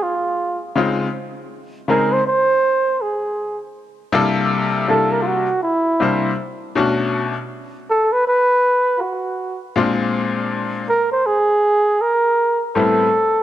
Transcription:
0.03 F4
0.76 C#3 G#3 C4 D#4 F4
1.88 C#3 G#3 C4 D#4 G#4 A#4
2.13 C5
2.27 C5
3.02 G#4
4.12 C3 G3 A#3 D4 E4 A4
4.88 C3 G3 A#3 D4 E4 A4
5.12 A#4
5.22 F4
5.27 F#4
5.63 E4
6.00 C3 G3 A#3 D4 E4 C5
6.75 B2 A3 C#4 D4 F#4
7.90 A4
8.13 B4
8.28 B4
8.98 F4 F#4
9.76 A#2 G#3 C4 D4 F4
10.90 A#4
11.12 C5
11.26 G#4
12.01 A#4
12.75 A2 G3 B3 C4 E4 A4

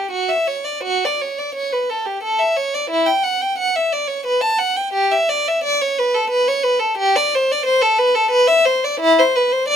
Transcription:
Already playing: G4
0.11 F#4
0.29 E5
0.48 C#5
0.65 D5
0.83 F#4
1.05 D5
1.21 C#5
1.39 D5
1.55 C#5
1.73 B4
1.90 A4
2.06 G4
2.23 A4
2.39 E5
2.57 C#5
2.75 D5
2.90 E4
3.07 G5
3.23 F#5
3.42 G5
3.58 F#5
3.76 E5
3.93 D5
4.08 C#5
4.26 B4
4.41 A5
4.59 F#5
4.77 G5
4.93 G4
5.12 E5
5.30 D5
5.48 E5
5.64 D5
5.81 C#5
5.99 B4
6.15 A4
6.30 B4
6.48 C#5
6.64 B4
6.79 A4
6.98 G4
7.16 D5
7.35 C5
7.52 D5
7.66 C5
7.82 A4
7.98 B4
8.15 A4
8.31 B4
8.48 E5
8.65 C5
8.84 D5
9.00 E4
9.19 C5
9.36 B4
9.53 C5
9.68 D5

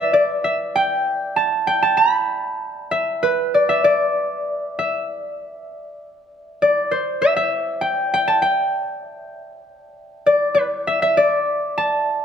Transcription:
Already playing: B4 D5
0.00 E5
0.13 D5
0.44 E5
0.76 G5
1.36 A5
1.67 G5
1.83 A5
1.97 B5
2.91 E5
3.23 B4
3.54 D5
3.69 E5
3.84 D5
4.79 E5
6.62 D5
6.91 C5
7.22 E5
7.37 E5
7.81 G5
8.14 G5
8.28 A5
8.42 G5
10.26 D5
10.55 B4
10.87 E5
11.02 E5
11.17 D5
11.78 A5

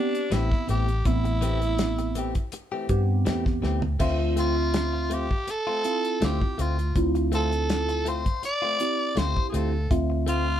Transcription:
Already playing: B3 C4 D4 G4
0.15 closed hi-hat
0.31 A1 E3 A3 C4 E4 G4, snare, closed hi-hat
0.51 muted clean electric guitar stroke, kick, snare
0.67 A1 E3 A3 C4 G4, closed hi-hat
0.88 muted clean electric guitar stroke, closed hi-hat
1.05 A1 B3 C4 E4, kick, closed hi-hat
1.25 muted clean electric guitar stroke, closed hi-hat
1.41 E3 A3 C4 G4, closed hi-hat
1.61 muted clean electric guitar stroke, closed hi-hat
1.79 snare, closed hi-hat
1.98 muted clean electric guitar stroke, closed hi-hat
2.15 E3 A3 C4 G4, closed hi-hat
2.35 muted clean electric guitar stroke, kick, closed hi-hat
2.52 muted clean electric guitar stroke, closed hi-hat
2.72 E3 A3 C4 G4
2.89 G2 B3 C4 G4, muted clean electric guitar stroke, kick, closed hi-hat
3.25 E2 E3 A3 C4 G4, snare, closed hi-hat
3.46 muted clean electric guitar stroke, kick, snare
3.62 D2 E3 A3 C4 G4, snare
3.82 muted clean electric guitar stroke, floor tom
4.00 D2 A3 C4 F4 E5, kick, closed hi-hat, crash
4.19 muted clean electric guitar stroke
4.36 A3 C4 F4, closed hi-hat
4.56 muted clean electric guitar stroke
4.74 snare, closed hi-hat
4.93 muted clean electric guitar stroke
5.10 A3 C4 F4 G4, closed hi-hat
5.30 muted clean electric guitar stroke, kick
5.47 A4, muted clean electric guitar stroke, closed hi-hat
5.67 A3 C4 F4
5.84 C4 E4 F4, muted clean electric guitar stroke, closed hi-hat
6.05 closed hi-hat
6.21 D2 A3 C4 F4 G4, snare, closed hi-hat
6.41 muted clean electric guitar stroke, kick
6.58 D2 A3 C4 F4, closed hi-hat
6.78 muted clean electric guitar stroke, closed hi-hat
6.96 D2 C4 E4 F4, kick, closed hi-hat
7.15 muted clean electric guitar stroke, closed hi-hat
7.32 A3 C4 F4 A4, closed hi-hat
7.52 muted clean electric guitar stroke, closed hi-hat
7.70 snare, closed hi-hat
7.89 muted clean electric guitar stroke, closed hi-hat
8.05 A3 C4 F4 C5, closed hi-hat
8.26 muted clean electric guitar stroke, kick, closed hi-hat
8.43 D5, muted clean electric guitar stroke, closed hi-hat
8.62 A3 C4 F4
8.79 C4 E4 G4, muted clean electric guitar stroke, closed hi-hat
9.16 D2 A3 C4 F4 C5, snare, closed hi-hat
9.36 muted clean electric guitar stroke, kick
9.49 A3 G#4
9.54 D2 C4 F4 A4, closed hi-hat
9.73 muted clean electric guitar stroke
9.91 D2 C4 F4 E5, kick, closed hi-hat
10.10 muted clean electric guitar stroke
10.27 A3 C4 F4, closed hi-hat
10.47 muted clean electric guitar stroke

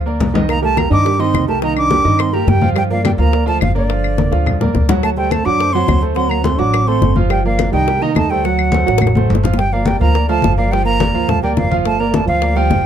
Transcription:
Already playing: D2
0.06 A#3 A#4 D5, high bongo
0.20 C2, high bongo, low bongo, low conga
0.34 D#3 D#4 D#5, high bongo, low conga
0.49 A#3 A#5, high bongo, high conga, claves
0.62 G3 A3 G4 A#4 A5, high conga
0.76 A#3 A#5, high bongo, high conga, claves
0.90 G2 D#3 D4 D#4 D#5 D6, high bongo, high conga
1.05 G3 G4 A#4, high bongo, high conga
1.19 D#3 C4 D#4 D#5 C6, high bongo, high conga
1.33 C2, high bongo, low bongo, high conga, claves
1.47 G3 A3 G4 A#4 A5, high bongo, high conga
1.62 D#3 A#3 D#4 D#5 A#5, high bongo, high conga
1.76 D4 D6, high conga, claves
1.90 G3 G4 A#4, high bongo, high conga
2.05 G2 D#3 D#4 D#5, high bongo, high conga
2.18 C4 C6, high bongo, high conga, claves
2.32 G3 A#3 G4 A#4 A#5, high bongo, high conga
2.46 G2 G3 G5, high bongo, low bongo, high conga
2.62 F3 F4 F5, high bongo, high conga
2.74 G3 G5, high bongo, high conga, claves
2.88 F3 A#3 A#4 D5 F5, high conga
3.04 G3 G5, high bongo, high conga, claves
3.18 D2 F3 A#3 F4 F5 A#5, high bongo, high conga
3.33 A#3 A#4 D5, high bongo, high conga
3.46 F3 A3 F4 F5 A5, high bongo, high conga
3.61 G1 F3 F5, high bongo, low bongo, high conga, claves
3.75 D3 A#3 A#4 D5, high bongo, high conga
3.89 F3 F4 F5, high bongo, high conga
4.04 high conga, claves
4.18 A#3 A#4 D5, high bongo, high conga
4.31 D2 F3 F4 F5, high bongo
4.46 low conga, claves
4.60 A#3 A#4 D5, low bongo, low conga
4.75 D2, low bongo, low conga
4.89 F#3 F#4 F#5, low bongo, low conga
5.03 A3 A5, high bongo, high conga, claves
5.17 G3 A3 A4 C5 G5, high conga
5.31 A3 A5, high bongo, high conga, claves
5.45 F#2 F#3 D4 F#4 F#5 D6, high bongo, high conga
5.60 A3 A4 C5, high bongo, high conga
5.72 F#3 C4 F#4 F#5 C6, high bongo, high conga
5.88 D2, high bongo, low bongo, high conga, claves
6.02 A3 A4 C5, high bongo, high conga
6.15 F#3 C4 F#4 F#5 C6, high bongo, high conga
6.28 A#3 A#5, high conga, claves
6.42 A3 C4 A4 C5 C6, high bongo, high conga
6.56 A1 F#3 D4 F#4 F#5 D6, high bongo, high conga
6.74 high bongo, high conga, claves
6.85 A3 C4 A4 C5 C6, high bongo, high conga
7.02 G1, high bongo, low bongo, high conga
7.16 F3 F4 F5, high bongo, high conga
7.28 G3 G5, high bongo, high conga, claves
7.43 F3 A#3 A#4 D5 F5, high conga
7.59 high bongo, high conga, claves
7.71 C2 D#3 G3 D#4 D#5 G5, high bongo, high conga
7.87 G3 G4 A#4, high bongo, high conga
8.00 D#3 A#3 D#4 D#5 A#5, high bongo, high conga
8.14 D2 A3 A5, high bongo, low bongo, high conga, claves
8.29 G3 A3 A4 C5 G5, high bongo, high conga
8.43 F#3 F#4 F#5, high bongo, high conga
8.58 high conga, claves
8.72 A3 A4 C5, high bongo, high conga
8.86 A1 F#3 F#4 F#5, high bongo, high conga
8.98 high bongo, high conga, claves
9.07 high bongo
9.15 A3 A4 C5, low bongo, high conga
9.30 G1, low conga
9.35 low bongo
9.44 F3 F4 F5, low bongo, low conga
9.54 low bongo
9.58 G3 G5, high bongo, high conga
9.71 F3 A#3 A#4 D5 F5, high conga
9.86 G3 G5, high bongo, high conga
10.00 D2 F3 A#3 F4 F5 A#5, high bongo, high conga
10.14 A#3 A#4 D5, high bongo, high conga
10.28 F3 A3 F4 F5 A5, high bongo, high conga
10.42 G1, high bongo, low bongo, high conga
10.56 F3 A#3 A#4 D5 F5, high bongo, high conga
10.70 F3 G3 F4 F5 G5, high bongo, high conga
10.85 A#3 A#5, high conga
11.00 A#3 A#4 D5, high bongo, high conga
11.14 D2 F3 F4 F5, high bongo, high conga
11.28 A3 A5, high bongo, high conga, low conga
11.41 G3 A#3 A#4 D5 G5, high bongo, high conga
11.56 G1 F3 F5, high bongo, low bongo, high conga
11.71 F3 F4 F5, high bongo, high conga
11.84 A3 A5, high bongo, high conga
11.98 A#3 A#4 D5 A#5, high conga
12.11 A3 A5, high bongo, high conga
12.25 D2 F3 F5, high bongo, high conga
12.29 F4 F5
12.42 A#3 A#4 D5, high bongo, high conga
12.55 F3 G3 F4 F5 G5, high bongo, high conga
12.70 G1, high bongo, low bongo, high conga

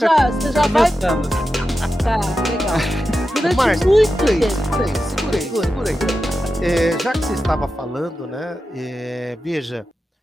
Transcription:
0.18 F1 G#3 C4 D#4 F4 C5 F5, kick, shaker
0.35 D#5
0.41 open hi-hat, shaker
0.55 G#1 G#3 C4 D#4 F4 C5, closed hi-hat, shaker
0.63 snare, shaker
0.68 G#5
0.78 F1, snare, shaker
0.86 open hi-hat, shaker
1.01 closed hi-hat, shaker
1.09 G#3 C4 D#4 F4 C5, shaker
1.24 closed hi-hat, shaker
1.32 F1 G#3 C4 D#4 F4 C5, kick, open hi-hat, shaker
1.47 closed hi-hat, shaker
1.54 snare, shaker
1.69 snare, closed hi-hat, shaker
1.77 open hi-hat, shaker
1.92 closed hi-hat, shaker
2.00 G#1 F#3, kick, shaker
2.15 B4
2.23 open hi-hat, shaker
2.37 B1 B3 D#4 F#4 G#4 D#5, closed hi-hat, shaker
2.45 snare, shaker
2.60 G#1, snare, closed hi-hat, shaker
2.68 open hi-hat, shaker
2.83 closed hi-hat, shaker
2.91 shaker
3.06 closed hi-hat, shaker
3.13 B1 B3 D#4 F#4 G#4 D#5, kick, open hi-hat, shaker
3.28 closed hi-hat, shaker
3.36 snare, shaker
3.51 kick, snare, closed hi-hat, shaker
3.59 G1 F4, open hi-hat, shaker
3.74 A#4, closed hi-hat, shaker
3.81 G1 A#4 G5, kick, shaker
4.04 open hi-hat, shaker
4.19 A#1 A#3 D4 F4 G4 A#4 D5, closed hi-hat, shaker
4.27 snare, shaker
4.42 G1, snare, shaker
4.50 open hi-hat, shaker
4.64 closed hi-hat, shaker
4.72 A#3 D4 F4 G4 D5, shaker
4.87 closed hi-hat, shaker
4.95 G1 A#3 D4 F4 G4 A#4 D5, kick, open hi-hat, shaker
5.10 closed hi-hat, shaker
5.18 snare, shaker
5.33 A4, snare, closed hi-hat, shaker
5.40 C#4 E4 C#5, open hi-hat, shaker
5.48 A4
5.55 closed hi-hat, shaker
5.63 F#1 A4, kick, shaker
5.86 open hi-hat, shaker
6.01 A1 A3 C#4 E4 F#4 A4 C#5 F#5, closed hi-hat, shaker
6.09 snare, shaker
6.23 F#1, snare, closed hi-hat, shaker
6.31 open hi-hat, shaker
6.46 closed hi-hat, shaker
6.54 shaker
6.69 closed hi-hat, shaker
6.77 A1 A3 C#4 E4 F#4 C#5, kick, open hi-hat, shaker
6.92 A3 C#4 E4 F#4 E5, closed hi-hat, shaker
7.00 snare, shaker
7.14 D#4, kick, snare, closed hi-hat, shaker
7.22 C#2 A3 C#4 E4 F#4 C#5, open hi-hat, shaker
7.37 closed hi-hat, shaker
7.45 F1 G#3 C4 D#4 F4 C5, kick, floor tom
7.54 G#4
7.61 F5

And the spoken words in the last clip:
já, você já vai. Assim. Tá, legal. Durante Márcia, muito segurei, tempo. Segurei, segurei, segurei. É, já que você estava falando, né? É, veja,